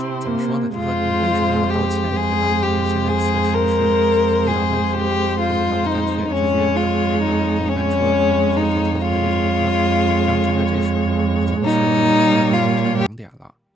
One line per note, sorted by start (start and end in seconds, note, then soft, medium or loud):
0.00 0.51 C3 medium
0.00 0.29 C4 medium
0.00 0.28 E4 medium
0.00 0.52 C5 soft
0.27 0.75 A#3 medium
0.76 6.28 F2 soft
0.76 2.12 G#3 soft
0.76 1.71 F4 medium
0.76 2.13 C5 soft
1.70 2.18 G4 medium
2.16 6.28 G#3 medium
2.16 2.64 G#4 medium
2.16 6.27 C5 medium
2.63 3.09 G4 medium
3.08 3.55 G#4 medium
3.54 4.48 A#4 medium
4.47 4.95 G#4 medium
4.93 5.38 G4 medium
5.39 5.87 F4 medium
5.86 6.24 D#4 medium
6.25 6.33 D#4 soft
6.31 11.59 F2 soft
6.31 7.64 G#3 medium
6.31 6.78 C#4 medium
6.31 7.64 C#5 medium
6.76 7.21 F4 medium
7.22 7.70 D#4 medium
7.67 8.97 G#3 medium
7.67 8.58 C#4 medium
7.67 8.97 C#5 soft
8.57 9.02 D#4 medium
8.99 11.66 G#3 medium
8.99 11.20 F4 medium
8.99 11.59 C#5 medium
11.64 13.06 A#2 medium
11.64 12.98 G3 medium
11.64 12.55 D#4 loud
11.64 12.95 C#5 medium
12.53 12.97 F4 medium
12.96 13.06 G3 medium
12.96 13.06 G4 loud
12.96 13.06 C#5 medium